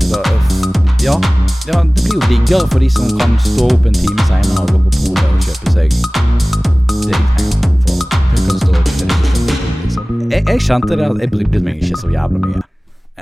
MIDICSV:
0, 0, Header, 1, 4, 480
1, 0, Start_track
1, 0, Tempo, 491803
1, 1688, Time_signature, 4, 2, 24, 8
1, 12308, End_track
2, 0, Start_track
2, 0, Title_t, "Fingered electric bass"
2, 0, Program_c, 0, 33
2, 5, Note_on_c, 0, 41, 93
2, 113, Note_off_c, 0, 41, 0
2, 248, Note_on_c, 0, 29, 84
2, 449, Note_off_c, 0, 29, 0
2, 486, Note_on_c, 0, 42, 98
2, 688, Note_off_c, 0, 42, 0
2, 729, Note_on_c, 0, 42, 92
2, 834, Note_off_c, 0, 42, 0
2, 967, Note_on_c, 0, 37, 83
2, 1074, Note_off_c, 0, 37, 0
2, 1095, Note_on_c, 0, 42, 92
2, 1291, Note_off_c, 0, 42, 0
2, 1336, Note_on_c, 0, 42, 83
2, 1428, Note_off_c, 0, 42, 0
2, 1689, Note_on_c, 0, 34, 89
2, 1795, Note_off_c, 0, 34, 0
2, 1926, Note_on_c, 0, 34, 96
2, 2033, Note_off_c, 0, 34, 0
2, 2169, Note_on_c, 0, 46, 84
2, 2369, Note_off_c, 0, 46, 0
2, 2406, Note_on_c, 0, 32, 99
2, 2608, Note_off_c, 0, 32, 0
2, 2886, Note_on_c, 0, 44, 95
2, 3220, Note_off_c, 0, 44, 0
2, 3367, Note_on_c, 0, 44, 90
2, 3474, Note_off_c, 0, 44, 0
2, 3496, Note_on_c, 0, 32, 92
2, 3588, Note_off_c, 0, 32, 0
2, 3608, Note_on_c, 0, 41, 92
2, 3714, Note_off_c, 0, 41, 0
2, 3847, Note_on_c, 0, 41, 98
2, 3954, Note_off_c, 0, 41, 0
2, 4087, Note_on_c, 0, 29, 84
2, 4289, Note_off_c, 0, 29, 0
2, 4325, Note_on_c, 0, 42, 99
2, 4528, Note_off_c, 0, 42, 0
2, 4567, Note_on_c, 0, 42, 97
2, 4674, Note_off_c, 0, 42, 0
2, 4805, Note_on_c, 0, 37, 87
2, 4912, Note_off_c, 0, 37, 0
2, 4934, Note_on_c, 0, 42, 95
2, 5130, Note_off_c, 0, 42, 0
2, 5174, Note_on_c, 0, 42, 85
2, 5267, Note_off_c, 0, 42, 0
2, 5527, Note_on_c, 0, 34, 93
2, 5634, Note_off_c, 0, 34, 0
2, 5765, Note_on_c, 0, 34, 98
2, 5872, Note_off_c, 0, 34, 0
2, 6007, Note_on_c, 0, 46, 89
2, 6209, Note_off_c, 0, 46, 0
2, 6246, Note_on_c, 0, 32, 104
2, 6448, Note_off_c, 0, 32, 0
2, 6487, Note_on_c, 0, 32, 78
2, 6594, Note_off_c, 0, 32, 0
2, 6725, Note_on_c, 0, 44, 98
2, 7059, Note_off_c, 0, 44, 0
2, 7204, Note_on_c, 0, 44, 94
2, 7312, Note_off_c, 0, 44, 0
2, 7332, Note_on_c, 0, 32, 96
2, 7426, Note_off_c, 0, 32, 0
2, 7447, Note_on_c, 0, 41, 93
2, 7554, Note_off_c, 0, 41, 0
2, 7684, Note_on_c, 0, 41, 99
2, 7792, Note_off_c, 0, 41, 0
2, 7927, Note_on_c, 0, 29, 87
2, 8129, Note_off_c, 0, 29, 0
2, 8166, Note_on_c, 0, 42, 102
2, 8368, Note_off_c, 0, 42, 0
2, 8645, Note_on_c, 0, 37, 87
2, 8753, Note_off_c, 0, 37, 0
2, 8773, Note_on_c, 0, 42, 94
2, 8970, Note_off_c, 0, 42, 0
2, 9126, Note_on_c, 0, 46, 98
2, 9233, Note_off_c, 0, 46, 0
2, 9256, Note_on_c, 0, 37, 102
2, 9348, Note_off_c, 0, 37, 0
2, 9368, Note_on_c, 0, 34, 82
2, 9474, Note_off_c, 0, 34, 0
2, 9606, Note_on_c, 0, 34, 86
2, 9713, Note_off_c, 0, 34, 0
2, 9847, Note_on_c, 0, 46, 76
2, 10049, Note_off_c, 0, 46, 0
2, 10086, Note_on_c, 0, 32, 91
2, 10288, Note_off_c, 0, 32, 0
2, 10326, Note_on_c, 0, 32, 70
2, 10433, Note_off_c, 0, 32, 0
2, 10567, Note_on_c, 0, 44, 85
2, 10900, Note_off_c, 0, 44, 0
2, 11048, Note_on_c, 0, 44, 82
2, 11154, Note_off_c, 0, 44, 0
2, 11176, Note_on_c, 0, 32, 84
2, 11268, Note_off_c, 0, 32, 0
2, 11288, Note_on_c, 0, 41, 83
2, 11394, Note_off_c, 0, 41, 0
2, 11527, Note_on_c, 0, 41, 85
2, 11633, Note_off_c, 0, 41, 0
2, 11767, Note_on_c, 0, 29, 79
2, 11969, Note_off_c, 0, 29, 0
2, 12007, Note_on_c, 0, 42, 90
2, 12208, Note_off_c, 0, 42, 0
2, 12248, Note_on_c, 0, 42, 84
2, 12308, Note_off_c, 0, 42, 0
2, 12308, End_track
3, 0, Start_track
3, 0, Title_t, "Muted fingered electric bass strokes"
3, 135, Note_on_c, 9, 29, 42
3, 233, Note_off_c, 9, 29, 0
3, 2056, Note_on_c, 9, 29, 41
3, 2154, Note_off_c, 9, 29, 0
3, 3977, Note_on_c, 9, 29, 43
3, 4074, Note_off_c, 9, 29, 0
3, 5894, Note_on_c, 9, 29, 44
3, 5992, Note_off_c, 9, 29, 0
3, 7815, Note_on_c, 9, 29, 43
3, 7912, Note_off_c, 9, 29, 0
3, 9736, Note_on_c, 9, 29, 37
3, 9833, Note_off_c, 9, 29, 0
3, 11656, Note_on_c, 9, 29, 37
3, 11754, Note_off_c, 9, 29, 0
3, 12308, End_track
4, 0, Start_track
4, 0, Title_t, "Drums"
4, 7, Note_on_c, 9, 46, 104
4, 10, Note_on_c, 9, 82, 76
4, 104, Note_off_c, 9, 46, 0
4, 107, Note_off_c, 9, 82, 0
4, 136, Note_on_c, 9, 42, 61
4, 136, Note_on_c, 9, 76, 65
4, 139, Note_on_c, 9, 82, 44
4, 234, Note_off_c, 9, 42, 0
4, 234, Note_off_c, 9, 76, 0
4, 236, Note_off_c, 9, 82, 0
4, 247, Note_on_c, 9, 39, 113
4, 247, Note_on_c, 9, 42, 50
4, 248, Note_on_c, 9, 36, 108
4, 250, Note_on_c, 9, 82, 32
4, 344, Note_off_c, 9, 39, 0
4, 344, Note_off_c, 9, 42, 0
4, 346, Note_off_c, 9, 36, 0
4, 347, Note_off_c, 9, 82, 0
4, 487, Note_on_c, 9, 46, 106
4, 490, Note_on_c, 9, 82, 73
4, 585, Note_off_c, 9, 46, 0
4, 587, Note_off_c, 9, 82, 0
4, 616, Note_on_c, 9, 42, 60
4, 616, Note_on_c, 9, 76, 67
4, 619, Note_on_c, 9, 82, 43
4, 714, Note_off_c, 9, 42, 0
4, 714, Note_off_c, 9, 76, 0
4, 717, Note_off_c, 9, 82, 0
4, 727, Note_on_c, 9, 42, 49
4, 728, Note_on_c, 9, 36, 122
4, 730, Note_on_c, 9, 82, 31
4, 825, Note_off_c, 9, 42, 0
4, 826, Note_off_c, 9, 36, 0
4, 828, Note_off_c, 9, 82, 0
4, 856, Note_on_c, 9, 39, 35
4, 953, Note_off_c, 9, 39, 0
4, 967, Note_on_c, 9, 46, 110
4, 970, Note_on_c, 9, 82, 77
4, 1065, Note_off_c, 9, 46, 0
4, 1068, Note_off_c, 9, 82, 0
4, 1096, Note_on_c, 9, 42, 61
4, 1098, Note_on_c, 9, 82, 43
4, 1193, Note_off_c, 9, 42, 0
4, 1196, Note_off_c, 9, 82, 0
4, 1207, Note_on_c, 9, 39, 114
4, 1207, Note_on_c, 9, 42, 49
4, 1209, Note_on_c, 9, 36, 110
4, 1210, Note_on_c, 9, 82, 32
4, 1305, Note_off_c, 9, 39, 0
4, 1305, Note_off_c, 9, 42, 0
4, 1306, Note_off_c, 9, 36, 0
4, 1308, Note_off_c, 9, 82, 0
4, 1447, Note_on_c, 9, 46, 106
4, 1449, Note_on_c, 9, 82, 74
4, 1544, Note_off_c, 9, 46, 0
4, 1547, Note_off_c, 9, 82, 0
4, 1575, Note_on_c, 9, 42, 60
4, 1578, Note_on_c, 9, 82, 40
4, 1673, Note_off_c, 9, 42, 0
4, 1676, Note_off_c, 9, 82, 0
4, 1687, Note_on_c, 9, 42, 47
4, 1689, Note_on_c, 9, 36, 110
4, 1690, Note_on_c, 9, 82, 32
4, 1785, Note_off_c, 9, 42, 0
4, 1786, Note_off_c, 9, 36, 0
4, 1788, Note_off_c, 9, 82, 0
4, 1927, Note_on_c, 9, 46, 104
4, 1929, Note_on_c, 9, 82, 78
4, 2024, Note_off_c, 9, 46, 0
4, 2027, Note_off_c, 9, 82, 0
4, 2056, Note_on_c, 9, 42, 60
4, 2056, Note_on_c, 9, 76, 69
4, 2059, Note_on_c, 9, 82, 43
4, 2153, Note_off_c, 9, 42, 0
4, 2153, Note_off_c, 9, 76, 0
4, 2156, Note_off_c, 9, 82, 0
4, 2168, Note_on_c, 9, 39, 111
4, 2168, Note_on_c, 9, 42, 49
4, 2169, Note_on_c, 9, 36, 109
4, 2171, Note_on_c, 9, 82, 33
4, 2265, Note_off_c, 9, 39, 0
4, 2266, Note_off_c, 9, 36, 0
4, 2266, Note_off_c, 9, 42, 0
4, 2269, Note_off_c, 9, 82, 0
4, 2408, Note_on_c, 9, 46, 103
4, 2411, Note_on_c, 9, 82, 78
4, 2505, Note_off_c, 9, 46, 0
4, 2508, Note_off_c, 9, 82, 0
4, 2537, Note_on_c, 9, 42, 63
4, 2537, Note_on_c, 9, 76, 68
4, 2540, Note_on_c, 9, 82, 43
4, 2634, Note_off_c, 9, 42, 0
4, 2634, Note_off_c, 9, 76, 0
4, 2637, Note_off_c, 9, 82, 0
4, 2647, Note_on_c, 9, 42, 49
4, 2649, Note_on_c, 9, 36, 114
4, 2650, Note_on_c, 9, 82, 33
4, 2745, Note_off_c, 9, 42, 0
4, 2746, Note_off_c, 9, 36, 0
4, 2748, Note_off_c, 9, 82, 0
4, 2887, Note_on_c, 9, 46, 101
4, 2887, Note_on_c, 9, 76, 80
4, 2891, Note_on_c, 9, 82, 78
4, 2985, Note_off_c, 9, 46, 0
4, 2985, Note_off_c, 9, 76, 0
4, 2988, Note_off_c, 9, 82, 0
4, 3017, Note_on_c, 9, 42, 62
4, 3020, Note_on_c, 9, 82, 45
4, 3115, Note_off_c, 9, 42, 0
4, 3118, Note_off_c, 9, 82, 0
4, 3128, Note_on_c, 9, 36, 104
4, 3128, Note_on_c, 9, 39, 110
4, 3129, Note_on_c, 9, 42, 50
4, 3131, Note_on_c, 9, 82, 33
4, 3226, Note_off_c, 9, 36, 0
4, 3226, Note_off_c, 9, 39, 0
4, 3226, Note_off_c, 9, 42, 0
4, 3229, Note_off_c, 9, 82, 0
4, 3368, Note_on_c, 9, 46, 107
4, 3371, Note_on_c, 9, 82, 77
4, 3466, Note_off_c, 9, 46, 0
4, 3469, Note_off_c, 9, 82, 0
4, 3497, Note_on_c, 9, 42, 61
4, 3499, Note_on_c, 9, 82, 42
4, 3594, Note_off_c, 9, 42, 0
4, 3597, Note_off_c, 9, 82, 0
4, 3608, Note_on_c, 9, 36, 108
4, 3608, Note_on_c, 9, 42, 50
4, 3611, Note_on_c, 9, 82, 34
4, 3705, Note_off_c, 9, 42, 0
4, 3706, Note_off_c, 9, 36, 0
4, 3708, Note_off_c, 9, 82, 0
4, 3847, Note_on_c, 9, 46, 101
4, 3850, Note_on_c, 9, 82, 81
4, 3945, Note_off_c, 9, 46, 0
4, 3948, Note_off_c, 9, 82, 0
4, 3976, Note_on_c, 9, 42, 64
4, 3976, Note_on_c, 9, 76, 70
4, 3979, Note_on_c, 9, 82, 46
4, 4074, Note_off_c, 9, 42, 0
4, 4074, Note_off_c, 9, 76, 0
4, 4077, Note_off_c, 9, 82, 0
4, 4087, Note_on_c, 9, 36, 104
4, 4087, Note_on_c, 9, 39, 111
4, 4087, Note_on_c, 9, 42, 50
4, 4090, Note_on_c, 9, 82, 35
4, 4185, Note_off_c, 9, 36, 0
4, 4185, Note_off_c, 9, 39, 0
4, 4185, Note_off_c, 9, 42, 0
4, 4188, Note_off_c, 9, 82, 0
4, 4327, Note_on_c, 9, 46, 100
4, 4330, Note_on_c, 9, 82, 78
4, 4425, Note_off_c, 9, 46, 0
4, 4428, Note_off_c, 9, 82, 0
4, 4455, Note_on_c, 9, 42, 64
4, 4455, Note_on_c, 9, 76, 67
4, 4458, Note_on_c, 9, 82, 46
4, 4553, Note_off_c, 9, 42, 0
4, 4553, Note_off_c, 9, 76, 0
4, 4556, Note_off_c, 9, 82, 0
4, 4566, Note_on_c, 9, 42, 51
4, 4567, Note_on_c, 9, 36, 109
4, 4569, Note_on_c, 9, 82, 35
4, 4664, Note_off_c, 9, 42, 0
4, 4665, Note_off_c, 9, 36, 0
4, 4667, Note_off_c, 9, 82, 0
4, 4806, Note_on_c, 9, 46, 101
4, 4809, Note_on_c, 9, 82, 81
4, 4903, Note_off_c, 9, 46, 0
4, 4906, Note_off_c, 9, 82, 0
4, 4934, Note_on_c, 9, 42, 65
4, 4937, Note_on_c, 9, 82, 47
4, 5032, Note_off_c, 9, 42, 0
4, 5035, Note_off_c, 9, 82, 0
4, 5046, Note_on_c, 9, 39, 111
4, 5046, Note_on_c, 9, 42, 52
4, 5047, Note_on_c, 9, 36, 99
4, 5049, Note_on_c, 9, 82, 34
4, 5143, Note_off_c, 9, 39, 0
4, 5143, Note_off_c, 9, 42, 0
4, 5144, Note_off_c, 9, 36, 0
4, 5146, Note_off_c, 9, 82, 0
4, 5284, Note_on_c, 9, 46, 101
4, 5287, Note_on_c, 9, 82, 83
4, 5382, Note_off_c, 9, 46, 0
4, 5385, Note_off_c, 9, 82, 0
4, 5413, Note_on_c, 9, 42, 62
4, 5416, Note_on_c, 9, 82, 45
4, 5510, Note_off_c, 9, 42, 0
4, 5513, Note_off_c, 9, 82, 0
4, 5526, Note_on_c, 9, 42, 51
4, 5527, Note_on_c, 9, 36, 107
4, 5528, Note_on_c, 9, 82, 34
4, 5623, Note_off_c, 9, 42, 0
4, 5625, Note_off_c, 9, 36, 0
4, 5626, Note_off_c, 9, 82, 0
4, 5766, Note_on_c, 9, 46, 100
4, 5769, Note_on_c, 9, 82, 80
4, 5863, Note_off_c, 9, 46, 0
4, 5866, Note_off_c, 9, 82, 0
4, 5895, Note_on_c, 9, 42, 65
4, 5895, Note_on_c, 9, 76, 67
4, 5897, Note_on_c, 9, 82, 46
4, 5992, Note_off_c, 9, 42, 0
4, 5992, Note_off_c, 9, 76, 0
4, 5995, Note_off_c, 9, 82, 0
4, 6005, Note_on_c, 9, 39, 115
4, 6005, Note_on_c, 9, 42, 53
4, 6007, Note_on_c, 9, 36, 99
4, 6008, Note_on_c, 9, 82, 35
4, 6102, Note_off_c, 9, 39, 0
4, 6102, Note_off_c, 9, 42, 0
4, 6105, Note_off_c, 9, 36, 0
4, 6105, Note_off_c, 9, 82, 0
4, 6245, Note_on_c, 9, 46, 99
4, 6248, Note_on_c, 9, 82, 80
4, 6342, Note_off_c, 9, 46, 0
4, 6345, Note_off_c, 9, 82, 0
4, 6373, Note_on_c, 9, 42, 66
4, 6373, Note_on_c, 9, 76, 66
4, 6376, Note_on_c, 9, 82, 47
4, 6471, Note_off_c, 9, 42, 0
4, 6471, Note_off_c, 9, 76, 0
4, 6474, Note_off_c, 9, 82, 0
4, 6485, Note_on_c, 9, 42, 55
4, 6487, Note_on_c, 9, 36, 113
4, 6488, Note_on_c, 9, 82, 34
4, 6583, Note_off_c, 9, 42, 0
4, 6585, Note_off_c, 9, 36, 0
4, 6586, Note_off_c, 9, 82, 0
4, 6725, Note_on_c, 9, 46, 100
4, 6725, Note_on_c, 9, 76, 79
4, 6728, Note_on_c, 9, 82, 85
4, 6823, Note_off_c, 9, 46, 0
4, 6823, Note_off_c, 9, 76, 0
4, 6826, Note_off_c, 9, 82, 0
4, 6855, Note_on_c, 9, 42, 69
4, 6858, Note_on_c, 9, 82, 47
4, 6953, Note_off_c, 9, 42, 0
4, 6956, Note_off_c, 9, 82, 0
4, 6966, Note_on_c, 9, 39, 118
4, 6966, Note_on_c, 9, 42, 53
4, 6967, Note_on_c, 9, 36, 101
4, 6969, Note_on_c, 9, 82, 35
4, 7064, Note_off_c, 9, 39, 0
4, 7064, Note_off_c, 9, 42, 0
4, 7065, Note_off_c, 9, 36, 0
4, 7067, Note_off_c, 9, 82, 0
4, 7206, Note_on_c, 9, 46, 99
4, 7209, Note_on_c, 9, 82, 84
4, 7304, Note_off_c, 9, 46, 0
4, 7307, Note_off_c, 9, 82, 0
4, 7334, Note_on_c, 9, 42, 66
4, 7337, Note_on_c, 9, 82, 45
4, 7432, Note_off_c, 9, 42, 0
4, 7435, Note_off_c, 9, 82, 0
4, 7446, Note_on_c, 9, 42, 53
4, 7447, Note_on_c, 9, 36, 110
4, 7449, Note_on_c, 9, 82, 35
4, 7544, Note_off_c, 9, 36, 0
4, 7544, Note_off_c, 9, 42, 0
4, 7546, Note_off_c, 9, 82, 0
4, 7685, Note_on_c, 9, 46, 101
4, 7688, Note_on_c, 9, 82, 81
4, 7782, Note_off_c, 9, 46, 0
4, 7785, Note_off_c, 9, 82, 0
4, 7815, Note_on_c, 9, 42, 69
4, 7815, Note_on_c, 9, 76, 66
4, 7817, Note_on_c, 9, 82, 45
4, 7912, Note_off_c, 9, 42, 0
4, 7912, Note_off_c, 9, 76, 0
4, 7915, Note_off_c, 9, 82, 0
4, 7925, Note_on_c, 9, 39, 118
4, 7925, Note_on_c, 9, 42, 54
4, 7927, Note_on_c, 9, 36, 102
4, 7928, Note_on_c, 9, 82, 34
4, 8023, Note_off_c, 9, 39, 0
4, 8023, Note_off_c, 9, 42, 0
4, 8025, Note_off_c, 9, 36, 0
4, 8026, Note_off_c, 9, 82, 0
4, 8165, Note_on_c, 9, 46, 100
4, 8168, Note_on_c, 9, 82, 78
4, 8263, Note_off_c, 9, 46, 0
4, 8266, Note_off_c, 9, 82, 0
4, 8294, Note_on_c, 9, 42, 67
4, 8294, Note_on_c, 9, 76, 65
4, 8297, Note_on_c, 9, 82, 46
4, 8392, Note_off_c, 9, 42, 0
4, 8392, Note_off_c, 9, 76, 0
4, 8395, Note_off_c, 9, 82, 0
4, 8405, Note_on_c, 9, 42, 54
4, 8407, Note_on_c, 9, 36, 114
4, 8408, Note_on_c, 9, 82, 34
4, 8503, Note_off_c, 9, 42, 0
4, 8505, Note_off_c, 9, 36, 0
4, 8506, Note_off_c, 9, 82, 0
4, 8534, Note_on_c, 9, 39, 37
4, 8631, Note_off_c, 9, 39, 0
4, 8645, Note_on_c, 9, 38, 60
4, 8645, Note_on_c, 9, 46, 102
4, 8648, Note_on_c, 9, 82, 81
4, 8743, Note_off_c, 9, 38, 0
4, 8743, Note_off_c, 9, 46, 0
4, 8746, Note_off_c, 9, 82, 0
4, 8774, Note_on_c, 9, 42, 69
4, 8777, Note_on_c, 9, 82, 46
4, 8872, Note_off_c, 9, 42, 0
4, 8875, Note_off_c, 9, 82, 0
4, 8885, Note_on_c, 9, 39, 123
4, 8886, Note_on_c, 9, 38, 75
4, 8886, Note_on_c, 9, 42, 56
4, 8888, Note_on_c, 9, 36, 103
4, 8889, Note_on_c, 9, 82, 34
4, 8983, Note_off_c, 9, 38, 0
4, 8983, Note_off_c, 9, 39, 0
4, 8983, Note_off_c, 9, 42, 0
4, 8985, Note_off_c, 9, 36, 0
4, 8986, Note_off_c, 9, 82, 0
4, 9015, Note_on_c, 9, 38, 72
4, 9112, Note_off_c, 9, 38, 0
4, 9126, Note_on_c, 9, 46, 101
4, 9129, Note_on_c, 9, 82, 79
4, 9224, Note_off_c, 9, 46, 0
4, 9227, Note_off_c, 9, 82, 0
4, 9255, Note_on_c, 9, 38, 84
4, 9255, Note_on_c, 9, 42, 66
4, 9258, Note_on_c, 9, 82, 45
4, 9353, Note_off_c, 9, 38, 0
4, 9353, Note_off_c, 9, 42, 0
4, 9356, Note_off_c, 9, 82, 0
4, 9366, Note_on_c, 9, 42, 47
4, 9366, Note_on_c, 9, 49, 73
4, 9464, Note_off_c, 9, 42, 0
4, 9464, Note_off_c, 9, 49, 0
4, 9735, Note_on_c, 9, 42, 61
4, 9735, Note_on_c, 9, 76, 56
4, 9833, Note_off_c, 9, 42, 0
4, 9833, Note_off_c, 9, 76, 0
4, 9846, Note_on_c, 9, 42, 49
4, 9944, Note_off_c, 9, 42, 0
4, 10215, Note_on_c, 9, 42, 61
4, 10215, Note_on_c, 9, 76, 56
4, 10313, Note_off_c, 9, 42, 0
4, 10313, Note_off_c, 9, 76, 0
4, 10326, Note_on_c, 9, 42, 48
4, 10424, Note_off_c, 9, 42, 0
4, 10566, Note_on_c, 9, 76, 67
4, 10663, Note_off_c, 9, 76, 0
4, 10696, Note_on_c, 9, 42, 61
4, 10794, Note_off_c, 9, 42, 0
4, 10807, Note_on_c, 9, 42, 48
4, 10904, Note_off_c, 9, 42, 0
4, 11175, Note_on_c, 9, 42, 59
4, 11273, Note_off_c, 9, 42, 0
4, 11286, Note_on_c, 9, 42, 46
4, 11384, Note_off_c, 9, 42, 0
4, 11655, Note_on_c, 9, 42, 57
4, 11655, Note_on_c, 9, 76, 56
4, 11753, Note_off_c, 9, 42, 0
4, 11753, Note_off_c, 9, 76, 0
4, 11767, Note_on_c, 9, 42, 47
4, 11865, Note_off_c, 9, 42, 0
4, 12135, Note_on_c, 9, 42, 58
4, 12135, Note_on_c, 9, 76, 55
4, 12232, Note_off_c, 9, 42, 0
4, 12232, Note_off_c, 9, 76, 0
4, 12247, Note_on_c, 9, 42, 46
4, 12308, Note_off_c, 9, 42, 0
4, 12308, End_track
0, 0, End_of_file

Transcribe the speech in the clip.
til å eh, Ja, ja det blir jo diggere for de som kan stå opp en time seinere og gå på polet og kjøpe seg det de trenger. For Du kan stå opp tre istedenfor to, liksom. jeg, jeg kjente det at jeg brydde meg ikke så jævla mye.